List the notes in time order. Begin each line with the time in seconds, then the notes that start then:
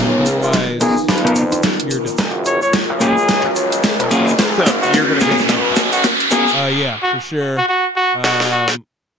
Already playing: B3 D#4 F4 A#4
0.00 C#2 D#4 F4 A#4 B4, riser
0.26 closed hi-hat, shaker
0.42 F4, shaker
0.53 snare, closed hi-hat, shaker
0.81 B3 D#4 F4 G#4 A#4, cross-stick, closed hi-hat, shaker
0.97 shaker
1.08 F2 B4, snare, closed hi-hat, shaker
1.18 closed hi-hat
1.24 B3 D#4 F4 A#4 B4, cross-stick, closed hi-hat
1.36 closed hi-hat, shaker
1.52 cross-stick, closed hi-hat, shaker
1.63 snare, closed hi-hat, shaker
1.80 closed hi-hat
1.91 closed hi-hat, shaker
2.07 shaker
2.17 F#1 F#4 C#5, snare, closed hi-hat, shaker
2.45 C#5, closed hi-hat, shaker
2.62 C#5, shaker
2.73 snare, closed hi-hat, shaker
2.90 C#2
3.01 A#3 C#4 F4 G#4, cross-stick, closed hi-hat, shaker
3.18 shaker
3.28 snare, closed hi-hat, shaker
3.45 C#2
3.56 closed hi-hat, shaker
3.72 closed hi-hat, shaker
3.83 snare, closed hi-hat, shaker
4.00 F#1, closed hi-hat
4.11 A#3 C#4 F4 G#4, closed hi-hat, shaker
4.28 shaker
4.38 C#4 F#4 B4, snare, closed hi-hat, shaker
4.66 snare, closed hi-hat, shaker
4.82 F#4, shaker
4.93 snare, closed hi-hat, shaker
5.20 B3 C#4 F#4 G#4 A#4, snare, closed hi-hat, shaker
5.31 snare
5.38 snare, shaker
5.49 B1, snare, closed hi-hat, shaker
5.76 snare, closed hi-hat, shaker
5.92 F#4, closed hi-hat, shaker
6.04 snare, closed hi-hat, shaker
6.20 closed hi-hat
6.31 B3 C#4 F#4 G#4 A#4, snare, closed hi-hat, shaker
6.47 shaker
7.03 F#4
7.57 F#4
7.69 F#4
7.96 F#4
8.24 F#4, snare
8.40 snare
8.51 F#4
8.68 snare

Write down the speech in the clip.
Otherwise, you're dumb. Okay. So you're gonna pick UConn. Uh, yeah, for sure. Um,